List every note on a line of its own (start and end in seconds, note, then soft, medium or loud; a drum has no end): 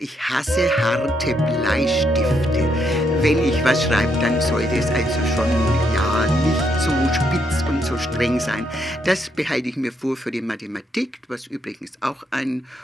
0.47 10.24 D#2 medium
0.47 0.68 D#2 medium
0.47 10.26 D#3 medium
0.47 0.62 D#4 medium
0.47 0.94 C#5 loud
0.47 closed hi-hat medium
0.62 0.77 D#5 medium
0.62 closed hi-hat soft
0.77 0.98 A#2 medium
0.77 10.26 A#2 medium
0.77 0.89 C#4 medium
0.77 closed hi-hat medium
0.89 10.27 F#4 medium
0.93 1.07 D#4 medium
0.93 1.38 D#5 loud
0.93 closed hi-hat soft
1.08 1.37 D#2 medium
1.08 1.23 A#4 medium
1.08 closed hi-hat medium
1.23 1.35 D#4 medium
1.23 closed hi-hat soft
1.23 percussion blips soft
1.38 1.60 D#3 medium
1.38 1.45 C#4 medium
1.38 1.67 D#5 loud
1.38 10.26 A#5 medium
1.38 closed hi-hat medium
1.54 1.69 D#4 medium
1.54 closed hi-hat soft
1.69 1.90 D#2 medium
1.69 1.76 C#4 medium
1.69 2.27 C#5 loud
1.69 closed hi-hat medium
1.84 1.96 F#4 medium
1.84 closed hi-hat soft
2.00 2.21 D#2 medium
2.00 2.15 D#4 medium
2.00 closed hi-hat medium
2.15 2.30 D#5 medium
2.15 closed hi-hat soft
2.23 10.27 D#5 medium
2.27 2.51 C#3 medium
2.27 2.42 C#4 medium
2.27 2.56 B4 loud
2.27 closed hi-hat medium
2.27 percussion blips soft
2.46 2.61 D#4 medium
2.46 closed hi-hat soft
2.54 2.63 C#5 medium
2.61 2.82 D#2 medium
2.61 2.76 A#4 medium
2.61 2.94 B4 medium
2.61 closed hi-hat soft
2.76 2.88 D#4 medium
2.91 3.12 D#2 medium
2.91 2.99 C#4 medium
2.91 3.54 A#4 medium
2.91 closed hi-hat medium
3.07 3.22 D#4 medium
3.07 closed hi-hat soft
3.22 3.43 A#2 medium
3.22 3.29 C#4 medium
3.22 closed hi-hat medium
3.38 3.49 F#4 medium
3.38 closed hi-hat soft
3.38 percussion blips soft
3.53 3.82 D#2 medium
3.53 3.68 D#4 medium
3.53 5.06 D#5 loud
3.53 closed hi-hat medium
3.68 3.83 D#5 medium
3.68 closed hi-hat soft
3.83 4.04 D#3 medium
3.83 3.95 C#4 medium
3.83 closed hi-hat medium
3.99 4.13 D#4 medium
3.99 closed hi-hat soft
4.14 4.35 D#2 medium
4.14 4.29 A#4 medium
4.14 closed hi-hat medium
4.29 4.41 D#4 medium
4.29 closed hi-hat soft
4.45 4.66 D#2 medium
4.45 4.52 C#4 medium
4.45 closed hi-hat medium
4.45 percussion blips soft
4.60 4.75 D#4 medium
4.60 closed hi-hat soft
4.75 4.96 C#3 medium
4.75 4.82 C#4 medium
4.75 closed hi-hat medium
4.91 5.02 F#4 medium
4.91 closed hi-hat soft
5.06 5.27 D#2 medium
5.06 5.21 D#4 loud
5.06 closed hi-hat soft
5.21 5.36 D#5 medium
5.37 5.58 D#2 medium
5.37 5.48 C#4 medium
5.37 5.84 C#5 medium
5.37 closed hi-hat medium
5.52 5.67 D#4 medium
5.52 closed hi-hat soft
5.52 percussion blips soft
5.67 5.88 A#2 medium
5.67 5.82 A#4 medium
5.67 closed hi-hat medium
5.82 5.94 D#4 medium
5.82 6.28 D#5 loud
5.82 closed hi-hat soft
5.98 6.27 D#2 medium
5.98 6.05 C#4 medium
5.98 closed hi-hat medium
6.13 6.28 D#4 medium
6.13 closed hi-hat soft
6.28 6.49 D#3 medium
6.28 6.35 C#4 medium
6.28 6.61 D#5 loud
6.28 closed hi-hat medium
6.44 6.55 F#4 medium
6.44 closed hi-hat soft
6.59 6.80 D#2 medium
6.59 6.74 D#4 medium
6.59 7.23 F#5 loud
6.59 closed hi-hat medium
6.59 percussion blips soft
6.74 6.89 D#5 medium
6.74 closed hi-hat soft
6.90 7.11 D#2 medium
6.90 7.01 C#4 medium
6.90 closed hi-hat medium
7.05 7.20 D#4 medium
7.05 closed hi-hat soft
7.20 7.41 C#3 medium
7.20 7.35 A#4 medium
7.20 7.84 F5 loud
7.20 closed hi-hat medium
7.36 7.47 D#4 medium
7.36 closed hi-hat soft
7.51 7.72 D#2 medium
7.51 7.58 C#4 medium
7.51 closed hi-hat soft
7.66 7.81 D#4 medium
7.66 percussion blips soft
7.82 8.02 D#2 medium
7.82 7.89 C#4 medium
7.82 9.66 D#5 loud
7.82 closed hi-hat medium
7.97 8.08 F#4 medium
7.97 closed hi-hat soft
8.12 8.33 A#2 medium
8.12 8.27 D#4 medium
8.12 closed hi-hat medium
8.27 8.42 D#5 medium
8.27 closed hi-hat soft
8.43 8.72 D#2 medium
8.43 8.54 C#4 medium
8.43 closed hi-hat medium
8.58 8.73 D#4 medium
8.58 closed hi-hat soft
8.73 8.94 D#3 medium
8.73 8.88 A#4 medium
8.73 closed hi-hat medium
8.73 percussion blips soft
8.89 9.00 D#4 medium
8.89 closed hi-hat soft
9.04 9.25 D#2 medium
9.04 9.11 C#4 loud
9.04 closed hi-hat medium
9.19 9.34 D#4 medium
9.19 closed hi-hat soft
9.35 9.56 D#2 medium
9.35 9.41 C#4 medium
9.35 closed hi-hat medium
9.50 9.61 F#4 medium
9.50 closed hi-hat soft
9.65 9.86 C#3 medium
9.65 9.80 D#4 loud
9.65 closed hi-hat medium
9.81 9.95 D#5 medium
9.81 closed hi-hat soft
9.81 percussion blips soft
9.96 10.17 D#2 medium
9.96 10.07 C#4 medium
9.96 closed hi-hat soft
10.11 10.26 D#4 medium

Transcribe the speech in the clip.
Ich hasse harte Bleistifte. Wenn ich was schreibe, dann sollte es also schon ja nicht so spitz und so streng sein. Das behalte ich mir vor für die Mathematik, was übrigens auch ein